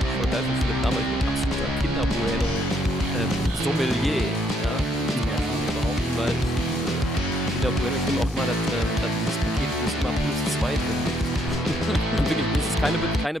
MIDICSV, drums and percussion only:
0, 0, Header, 1, 2, 480
1, 0, Start_track
1, 0, Key_signature, 3, "major"
1, 0, Tempo, 298507
1, 26, Time_signature, 4, 2, 24, 8
1, 21335, End_track
2, 0, Start_track
2, 0, Title_t, "Drums"
2, 19, Note_on_c, 9, 36, 114
2, 20, Note_on_c, 9, 49, 64
2, 179, Note_off_c, 9, 36, 0
2, 180, Note_off_c, 9, 49, 0
2, 381, Note_on_c, 9, 36, 98
2, 506, Note_on_c, 9, 49, 67
2, 518, Note_on_c, 9, 38, 118
2, 541, Note_off_c, 9, 36, 0
2, 667, Note_off_c, 9, 49, 0
2, 678, Note_off_c, 9, 38, 0
2, 985, Note_on_c, 9, 36, 108
2, 988, Note_on_c, 9, 49, 65
2, 1146, Note_off_c, 9, 36, 0
2, 1149, Note_off_c, 9, 49, 0
2, 1345, Note_on_c, 9, 36, 92
2, 1465, Note_on_c, 9, 49, 75
2, 1476, Note_on_c, 9, 38, 122
2, 1506, Note_off_c, 9, 36, 0
2, 1625, Note_off_c, 9, 49, 0
2, 1637, Note_off_c, 9, 38, 0
2, 1945, Note_on_c, 9, 36, 108
2, 1950, Note_on_c, 9, 49, 63
2, 2106, Note_off_c, 9, 36, 0
2, 2111, Note_off_c, 9, 49, 0
2, 2305, Note_on_c, 9, 36, 101
2, 2423, Note_on_c, 9, 49, 59
2, 2434, Note_on_c, 9, 38, 100
2, 2466, Note_off_c, 9, 36, 0
2, 2584, Note_off_c, 9, 49, 0
2, 2595, Note_off_c, 9, 38, 0
2, 2899, Note_on_c, 9, 49, 57
2, 2904, Note_on_c, 9, 36, 109
2, 3060, Note_off_c, 9, 49, 0
2, 3065, Note_off_c, 9, 36, 0
2, 3266, Note_on_c, 9, 36, 95
2, 3382, Note_on_c, 9, 49, 67
2, 3394, Note_on_c, 9, 38, 127
2, 3426, Note_off_c, 9, 36, 0
2, 3543, Note_off_c, 9, 49, 0
2, 3554, Note_off_c, 9, 38, 0
2, 3641, Note_on_c, 9, 38, 63
2, 3802, Note_off_c, 9, 38, 0
2, 3865, Note_on_c, 9, 57, 107
2, 3867, Note_on_c, 9, 36, 97
2, 4026, Note_off_c, 9, 57, 0
2, 4028, Note_off_c, 9, 36, 0
2, 4111, Note_on_c, 9, 46, 58
2, 4271, Note_off_c, 9, 46, 0
2, 4349, Note_on_c, 9, 46, 70
2, 4360, Note_on_c, 9, 38, 92
2, 4510, Note_off_c, 9, 46, 0
2, 4521, Note_off_c, 9, 38, 0
2, 4589, Note_on_c, 9, 36, 91
2, 4589, Note_on_c, 9, 46, 73
2, 4750, Note_off_c, 9, 36, 0
2, 4750, Note_off_c, 9, 46, 0
2, 4830, Note_on_c, 9, 36, 89
2, 4832, Note_on_c, 9, 46, 81
2, 4991, Note_off_c, 9, 36, 0
2, 4993, Note_off_c, 9, 46, 0
2, 5069, Note_on_c, 9, 46, 59
2, 5230, Note_off_c, 9, 46, 0
2, 5316, Note_on_c, 9, 46, 89
2, 5327, Note_on_c, 9, 38, 116
2, 5477, Note_off_c, 9, 46, 0
2, 5488, Note_off_c, 9, 38, 0
2, 5554, Note_on_c, 9, 36, 112
2, 5555, Note_on_c, 9, 49, 101
2, 5715, Note_off_c, 9, 36, 0
2, 5716, Note_off_c, 9, 49, 0
2, 6035, Note_on_c, 9, 46, 53
2, 6196, Note_off_c, 9, 46, 0
2, 6278, Note_on_c, 9, 46, 63
2, 6290, Note_on_c, 9, 38, 98
2, 6439, Note_off_c, 9, 46, 0
2, 6451, Note_off_c, 9, 38, 0
2, 6509, Note_on_c, 9, 46, 57
2, 6510, Note_on_c, 9, 36, 87
2, 6670, Note_off_c, 9, 46, 0
2, 6671, Note_off_c, 9, 36, 0
2, 6747, Note_on_c, 9, 46, 73
2, 6749, Note_on_c, 9, 36, 84
2, 6908, Note_off_c, 9, 46, 0
2, 6910, Note_off_c, 9, 36, 0
2, 6991, Note_on_c, 9, 46, 54
2, 7152, Note_off_c, 9, 46, 0
2, 7227, Note_on_c, 9, 46, 82
2, 7238, Note_on_c, 9, 38, 120
2, 7388, Note_off_c, 9, 46, 0
2, 7399, Note_off_c, 9, 38, 0
2, 7456, Note_on_c, 9, 46, 54
2, 7461, Note_on_c, 9, 36, 88
2, 7617, Note_off_c, 9, 46, 0
2, 7622, Note_off_c, 9, 36, 0
2, 7694, Note_on_c, 9, 46, 70
2, 7701, Note_on_c, 9, 36, 90
2, 7855, Note_off_c, 9, 46, 0
2, 7862, Note_off_c, 9, 36, 0
2, 7935, Note_on_c, 9, 46, 53
2, 8096, Note_off_c, 9, 46, 0
2, 8168, Note_on_c, 9, 46, 71
2, 8179, Note_on_c, 9, 38, 112
2, 8329, Note_off_c, 9, 46, 0
2, 8340, Note_off_c, 9, 38, 0
2, 8406, Note_on_c, 9, 46, 63
2, 8413, Note_on_c, 9, 36, 98
2, 8567, Note_off_c, 9, 46, 0
2, 8573, Note_off_c, 9, 36, 0
2, 8640, Note_on_c, 9, 46, 76
2, 8649, Note_on_c, 9, 36, 94
2, 8800, Note_off_c, 9, 46, 0
2, 8810, Note_off_c, 9, 36, 0
2, 8888, Note_on_c, 9, 46, 63
2, 9049, Note_off_c, 9, 46, 0
2, 9132, Note_on_c, 9, 46, 99
2, 9143, Note_on_c, 9, 38, 127
2, 9292, Note_off_c, 9, 46, 0
2, 9304, Note_off_c, 9, 38, 0
2, 9373, Note_on_c, 9, 36, 84
2, 9381, Note_on_c, 9, 46, 60
2, 9534, Note_off_c, 9, 36, 0
2, 9542, Note_off_c, 9, 46, 0
2, 9611, Note_on_c, 9, 36, 83
2, 9611, Note_on_c, 9, 46, 80
2, 9772, Note_off_c, 9, 36, 0
2, 9772, Note_off_c, 9, 46, 0
2, 9854, Note_on_c, 9, 46, 63
2, 10014, Note_off_c, 9, 46, 0
2, 10084, Note_on_c, 9, 46, 74
2, 10096, Note_on_c, 9, 38, 114
2, 10245, Note_off_c, 9, 46, 0
2, 10256, Note_off_c, 9, 38, 0
2, 10328, Note_on_c, 9, 36, 94
2, 10328, Note_on_c, 9, 46, 61
2, 10489, Note_off_c, 9, 36, 0
2, 10489, Note_off_c, 9, 46, 0
2, 10563, Note_on_c, 9, 46, 81
2, 10566, Note_on_c, 9, 36, 83
2, 10724, Note_off_c, 9, 46, 0
2, 10727, Note_off_c, 9, 36, 0
2, 10802, Note_on_c, 9, 46, 55
2, 10963, Note_off_c, 9, 46, 0
2, 11044, Note_on_c, 9, 46, 82
2, 11055, Note_on_c, 9, 38, 127
2, 11205, Note_off_c, 9, 46, 0
2, 11216, Note_off_c, 9, 38, 0
2, 11287, Note_on_c, 9, 46, 61
2, 11289, Note_on_c, 9, 36, 88
2, 11448, Note_off_c, 9, 46, 0
2, 11450, Note_off_c, 9, 36, 0
2, 11523, Note_on_c, 9, 57, 96
2, 11529, Note_on_c, 9, 36, 84
2, 11684, Note_off_c, 9, 57, 0
2, 11690, Note_off_c, 9, 36, 0
2, 11767, Note_on_c, 9, 46, 57
2, 11927, Note_off_c, 9, 46, 0
2, 12016, Note_on_c, 9, 46, 77
2, 12028, Note_on_c, 9, 38, 101
2, 12177, Note_off_c, 9, 46, 0
2, 12188, Note_off_c, 9, 38, 0
2, 12259, Note_on_c, 9, 36, 93
2, 12259, Note_on_c, 9, 46, 63
2, 12420, Note_off_c, 9, 36, 0
2, 12420, Note_off_c, 9, 46, 0
2, 12495, Note_on_c, 9, 46, 83
2, 12499, Note_on_c, 9, 36, 93
2, 12656, Note_off_c, 9, 46, 0
2, 12659, Note_off_c, 9, 36, 0
2, 12745, Note_on_c, 9, 46, 59
2, 12906, Note_off_c, 9, 46, 0
2, 12977, Note_on_c, 9, 46, 101
2, 12988, Note_on_c, 9, 38, 123
2, 13138, Note_off_c, 9, 46, 0
2, 13149, Note_off_c, 9, 38, 0
2, 13214, Note_on_c, 9, 46, 69
2, 13221, Note_on_c, 9, 36, 100
2, 13375, Note_off_c, 9, 46, 0
2, 13382, Note_off_c, 9, 36, 0
2, 13461, Note_on_c, 9, 46, 76
2, 13622, Note_off_c, 9, 46, 0
2, 13710, Note_on_c, 9, 46, 55
2, 13871, Note_off_c, 9, 46, 0
2, 13942, Note_on_c, 9, 46, 81
2, 13953, Note_on_c, 9, 38, 107
2, 14102, Note_off_c, 9, 46, 0
2, 14114, Note_off_c, 9, 38, 0
2, 14180, Note_on_c, 9, 46, 72
2, 14183, Note_on_c, 9, 36, 88
2, 14340, Note_off_c, 9, 46, 0
2, 14344, Note_off_c, 9, 36, 0
2, 14424, Note_on_c, 9, 46, 68
2, 14426, Note_on_c, 9, 36, 95
2, 14585, Note_off_c, 9, 46, 0
2, 14587, Note_off_c, 9, 36, 0
2, 14665, Note_on_c, 9, 46, 53
2, 14825, Note_off_c, 9, 46, 0
2, 14903, Note_on_c, 9, 46, 83
2, 14914, Note_on_c, 9, 38, 127
2, 15063, Note_off_c, 9, 46, 0
2, 15075, Note_off_c, 9, 38, 0
2, 15141, Note_on_c, 9, 46, 58
2, 15143, Note_on_c, 9, 36, 81
2, 15302, Note_off_c, 9, 46, 0
2, 15304, Note_off_c, 9, 36, 0
2, 15383, Note_on_c, 9, 46, 72
2, 15384, Note_on_c, 9, 36, 93
2, 15544, Note_off_c, 9, 46, 0
2, 15545, Note_off_c, 9, 36, 0
2, 15630, Note_on_c, 9, 46, 63
2, 15791, Note_off_c, 9, 46, 0
2, 15864, Note_on_c, 9, 46, 68
2, 15875, Note_on_c, 9, 38, 108
2, 16025, Note_off_c, 9, 46, 0
2, 16036, Note_off_c, 9, 38, 0
2, 16105, Note_on_c, 9, 36, 96
2, 16107, Note_on_c, 9, 46, 62
2, 16266, Note_off_c, 9, 36, 0
2, 16268, Note_off_c, 9, 46, 0
2, 16345, Note_on_c, 9, 36, 87
2, 16348, Note_on_c, 9, 46, 70
2, 16506, Note_off_c, 9, 36, 0
2, 16509, Note_off_c, 9, 46, 0
2, 16589, Note_on_c, 9, 46, 61
2, 16750, Note_off_c, 9, 46, 0
2, 16819, Note_on_c, 9, 46, 85
2, 16830, Note_on_c, 9, 38, 127
2, 16980, Note_off_c, 9, 46, 0
2, 16991, Note_off_c, 9, 38, 0
2, 17064, Note_on_c, 9, 36, 91
2, 17065, Note_on_c, 9, 46, 65
2, 17225, Note_off_c, 9, 36, 0
2, 17226, Note_off_c, 9, 46, 0
2, 17303, Note_on_c, 9, 36, 96
2, 17306, Note_on_c, 9, 46, 84
2, 17464, Note_off_c, 9, 36, 0
2, 17467, Note_off_c, 9, 46, 0
2, 17548, Note_on_c, 9, 46, 63
2, 17709, Note_off_c, 9, 46, 0
2, 17789, Note_on_c, 9, 46, 83
2, 17800, Note_on_c, 9, 38, 105
2, 17950, Note_off_c, 9, 46, 0
2, 17961, Note_off_c, 9, 38, 0
2, 18023, Note_on_c, 9, 36, 94
2, 18023, Note_on_c, 9, 46, 69
2, 18183, Note_off_c, 9, 36, 0
2, 18184, Note_off_c, 9, 46, 0
2, 18261, Note_on_c, 9, 36, 95
2, 18271, Note_on_c, 9, 38, 55
2, 18422, Note_off_c, 9, 36, 0
2, 18431, Note_off_c, 9, 38, 0
2, 18518, Note_on_c, 9, 38, 70
2, 18679, Note_off_c, 9, 38, 0
2, 18754, Note_on_c, 9, 38, 108
2, 18915, Note_off_c, 9, 38, 0
2, 18998, Note_on_c, 9, 38, 93
2, 19159, Note_off_c, 9, 38, 0
2, 19217, Note_on_c, 9, 49, 62
2, 19222, Note_on_c, 9, 36, 102
2, 19378, Note_off_c, 9, 49, 0
2, 19383, Note_off_c, 9, 36, 0
2, 19581, Note_on_c, 9, 36, 92
2, 19704, Note_on_c, 9, 49, 58
2, 19716, Note_on_c, 9, 38, 109
2, 19742, Note_off_c, 9, 36, 0
2, 19865, Note_off_c, 9, 49, 0
2, 19876, Note_off_c, 9, 38, 0
2, 20177, Note_on_c, 9, 49, 71
2, 20179, Note_on_c, 9, 36, 118
2, 20338, Note_off_c, 9, 49, 0
2, 20340, Note_off_c, 9, 36, 0
2, 20539, Note_on_c, 9, 36, 101
2, 20663, Note_on_c, 9, 49, 72
2, 20674, Note_on_c, 9, 38, 119
2, 20700, Note_off_c, 9, 36, 0
2, 20823, Note_off_c, 9, 49, 0
2, 20835, Note_off_c, 9, 38, 0
2, 21141, Note_on_c, 9, 36, 115
2, 21146, Note_on_c, 9, 49, 72
2, 21302, Note_off_c, 9, 36, 0
2, 21307, Note_off_c, 9, 49, 0
2, 21335, End_track
0, 0, End_of_file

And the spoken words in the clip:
voll geil von Philipp Lahm, weil ich bin absoluter Kinderbueno ähm, Sommelier, ja, würde ich jetzt mal Ja. von mir behaupten, weil ich liebe Kinder Bueno. Ich hole mir auch immer dat, ähm, dat, dieses Paket, wo es immer plus zwei drin gibt. Und wirklich, es ist keine, keine